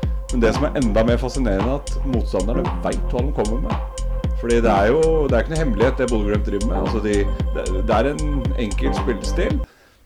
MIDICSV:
0, 0, Header, 1, 5, 480
1, 0, Start_track
1, 0, Tempo, 526316
1, 27, Time_signature, 4, 2, 24, 8
1, 8792, End_track
2, 0, Start_track
2, 0, Title_t, "Synth texture"
2, 0, Program_c, 0, 99
2, 0, Note_on_c, 0, 72, 89
2, 8792, Note_off_c, 0, 72, 0
2, 8792, End_track
3, 0, Start_track
3, 0, Title_t, "Synth stab"
3, 0, Program_c, 1, 62
3, 0, Note_on_c, 1, 53, 75
3, 0, Note_on_c, 1, 56, 71
3, 0, Note_on_c, 1, 60, 68
3, 0, Note_on_c, 1, 65, 82
3, 365, Note_off_c, 1, 53, 0
3, 365, Note_off_c, 1, 56, 0
3, 365, Note_off_c, 1, 60, 0
3, 365, Note_off_c, 1, 65, 0
3, 395, Note_on_c, 1, 53, 74
3, 395, Note_on_c, 1, 56, 69
3, 395, Note_on_c, 1, 60, 68
3, 395, Note_on_c, 1, 65, 80
3, 2284, Note_off_c, 1, 56, 0
3, 2284, Note_off_c, 1, 60, 0
3, 2284, Note_off_c, 1, 65, 0
3, 2285, Note_off_c, 1, 53, 0
3, 2315, Note_on_c, 1, 60, 68
3, 2316, Note_on_c, 1, 53, 73
3, 2316, Note_on_c, 1, 56, 70
3, 2316, Note_on_c, 1, 65, 82
3, 4205, Note_off_c, 1, 53, 0
3, 4205, Note_off_c, 1, 56, 0
3, 4205, Note_off_c, 1, 60, 0
3, 4205, Note_off_c, 1, 65, 0
3, 4235, Note_on_c, 1, 65, 82
3, 4236, Note_on_c, 1, 53, 75
3, 4236, Note_on_c, 1, 56, 71
3, 4236, Note_on_c, 1, 60, 68
3, 5774, Note_off_c, 1, 53, 0
3, 5774, Note_off_c, 1, 56, 0
3, 5774, Note_off_c, 1, 60, 0
3, 5774, Note_off_c, 1, 65, 0
3, 6155, Note_on_c, 1, 55, 77
3, 6155, Note_on_c, 1, 58, 68
3, 6155, Note_on_c, 1, 62, 68
3, 6155, Note_on_c, 1, 67, 82
3, 8044, Note_off_c, 1, 58, 0
3, 8045, Note_off_c, 1, 55, 0
3, 8045, Note_off_c, 1, 62, 0
3, 8045, Note_off_c, 1, 67, 0
3, 8075, Note_on_c, 1, 55, 74
3, 8075, Note_on_c, 1, 58, 69
3, 8075, Note_on_c, 1, 62, 68
3, 8075, Note_on_c, 1, 67, 81
3, 8792, Note_off_c, 1, 55, 0
3, 8792, Note_off_c, 1, 58, 0
3, 8792, Note_off_c, 1, 62, 0
3, 8792, Note_off_c, 1, 67, 0
3, 8792, End_track
4, 0, Start_track
4, 0, Title_t, "Sub bass"
4, 0, Program_c, 2, 38
4, 267, Note_on_c, 2, 29, 102
4, 452, Note_off_c, 2, 29, 0
4, 747, Note_on_c, 2, 29, 100
4, 932, Note_off_c, 2, 29, 0
4, 1226, Note_on_c, 2, 29, 102
4, 1411, Note_off_c, 2, 29, 0
4, 1707, Note_on_c, 2, 29, 87
4, 1891, Note_off_c, 2, 29, 0
4, 2187, Note_on_c, 2, 29, 101
4, 2372, Note_off_c, 2, 29, 0
4, 2667, Note_on_c, 2, 29, 103
4, 2852, Note_off_c, 2, 29, 0
4, 3147, Note_on_c, 2, 29, 103
4, 3331, Note_off_c, 2, 29, 0
4, 3627, Note_on_c, 2, 29, 87
4, 3812, Note_off_c, 2, 29, 0
4, 4107, Note_on_c, 2, 29, 101
4, 4291, Note_off_c, 2, 29, 0
4, 4587, Note_on_c, 2, 29, 97
4, 4771, Note_off_c, 2, 29, 0
4, 5067, Note_on_c, 2, 29, 104
4, 5252, Note_off_c, 2, 29, 0
4, 5547, Note_on_c, 2, 29, 87
4, 5732, Note_off_c, 2, 29, 0
4, 6027, Note_on_c, 2, 31, 97
4, 6212, Note_off_c, 2, 31, 0
4, 6507, Note_on_c, 2, 31, 102
4, 6692, Note_off_c, 2, 31, 0
4, 6987, Note_on_c, 2, 31, 101
4, 7172, Note_off_c, 2, 31, 0
4, 7468, Note_on_c, 2, 31, 89
4, 7652, Note_off_c, 2, 31, 0
4, 7947, Note_on_c, 2, 31, 100
4, 8131, Note_off_c, 2, 31, 0
4, 8428, Note_on_c, 2, 31, 100
4, 8612, Note_off_c, 2, 31, 0
4, 8792, End_track
5, 0, Start_track
5, 0, Title_t, "Drums"
5, 27, Note_on_c, 9, 36, 123
5, 118, Note_off_c, 9, 36, 0
5, 267, Note_on_c, 9, 42, 89
5, 358, Note_off_c, 9, 42, 0
5, 507, Note_on_c, 9, 36, 107
5, 507, Note_on_c, 9, 39, 82
5, 598, Note_off_c, 9, 36, 0
5, 598, Note_off_c, 9, 39, 0
5, 747, Note_on_c, 9, 42, 88
5, 838, Note_off_c, 9, 42, 0
5, 987, Note_on_c, 9, 36, 119
5, 1078, Note_off_c, 9, 36, 0
5, 1227, Note_on_c, 9, 42, 84
5, 1318, Note_off_c, 9, 42, 0
5, 1467, Note_on_c, 9, 36, 113
5, 1467, Note_on_c, 9, 39, 83
5, 1558, Note_off_c, 9, 36, 0
5, 1558, Note_off_c, 9, 39, 0
5, 1707, Note_on_c, 9, 42, 85
5, 1798, Note_off_c, 9, 42, 0
5, 1947, Note_on_c, 9, 36, 122
5, 2038, Note_off_c, 9, 36, 0
5, 2186, Note_on_c, 9, 42, 89
5, 2278, Note_off_c, 9, 42, 0
5, 2427, Note_on_c, 9, 36, 108
5, 2427, Note_on_c, 9, 39, 83
5, 2518, Note_off_c, 9, 36, 0
5, 2518, Note_off_c, 9, 39, 0
5, 2667, Note_on_c, 9, 42, 93
5, 2758, Note_off_c, 9, 42, 0
5, 2907, Note_on_c, 9, 36, 120
5, 2998, Note_off_c, 9, 36, 0
5, 3147, Note_on_c, 9, 42, 88
5, 3238, Note_off_c, 9, 42, 0
5, 3386, Note_on_c, 9, 39, 78
5, 3387, Note_on_c, 9, 36, 111
5, 3478, Note_off_c, 9, 36, 0
5, 3478, Note_off_c, 9, 39, 0
5, 3627, Note_on_c, 9, 42, 87
5, 3718, Note_off_c, 9, 42, 0
5, 3867, Note_on_c, 9, 36, 120
5, 3958, Note_off_c, 9, 36, 0
5, 4107, Note_on_c, 9, 42, 90
5, 4198, Note_off_c, 9, 42, 0
5, 4347, Note_on_c, 9, 36, 108
5, 4347, Note_on_c, 9, 39, 78
5, 4438, Note_off_c, 9, 36, 0
5, 4438, Note_off_c, 9, 39, 0
5, 4586, Note_on_c, 9, 42, 89
5, 4678, Note_off_c, 9, 42, 0
5, 4827, Note_on_c, 9, 36, 119
5, 4919, Note_off_c, 9, 36, 0
5, 5067, Note_on_c, 9, 42, 87
5, 5158, Note_off_c, 9, 42, 0
5, 5307, Note_on_c, 9, 36, 112
5, 5307, Note_on_c, 9, 39, 78
5, 5398, Note_off_c, 9, 36, 0
5, 5398, Note_off_c, 9, 39, 0
5, 5547, Note_on_c, 9, 42, 87
5, 5638, Note_off_c, 9, 42, 0
5, 5787, Note_on_c, 9, 36, 120
5, 5878, Note_off_c, 9, 36, 0
5, 6027, Note_on_c, 9, 42, 86
5, 6118, Note_off_c, 9, 42, 0
5, 6267, Note_on_c, 9, 36, 108
5, 6267, Note_on_c, 9, 39, 78
5, 6358, Note_off_c, 9, 36, 0
5, 6358, Note_off_c, 9, 39, 0
5, 6507, Note_on_c, 9, 42, 86
5, 6598, Note_off_c, 9, 42, 0
5, 6747, Note_on_c, 9, 36, 119
5, 6838, Note_off_c, 9, 36, 0
5, 6986, Note_on_c, 9, 42, 83
5, 7078, Note_off_c, 9, 42, 0
5, 7226, Note_on_c, 9, 39, 78
5, 7227, Note_on_c, 9, 36, 104
5, 7318, Note_off_c, 9, 36, 0
5, 7318, Note_off_c, 9, 39, 0
5, 7466, Note_on_c, 9, 42, 82
5, 7558, Note_off_c, 9, 42, 0
5, 7707, Note_on_c, 9, 36, 117
5, 7798, Note_off_c, 9, 36, 0
5, 7947, Note_on_c, 9, 42, 79
5, 8038, Note_off_c, 9, 42, 0
5, 8187, Note_on_c, 9, 36, 102
5, 8187, Note_on_c, 9, 39, 77
5, 8278, Note_off_c, 9, 36, 0
5, 8278, Note_off_c, 9, 39, 0
5, 8427, Note_on_c, 9, 42, 81
5, 8518, Note_off_c, 9, 42, 0
5, 8667, Note_on_c, 9, 36, 115
5, 8758, Note_off_c, 9, 36, 0
5, 8792, End_track
0, 0, End_of_file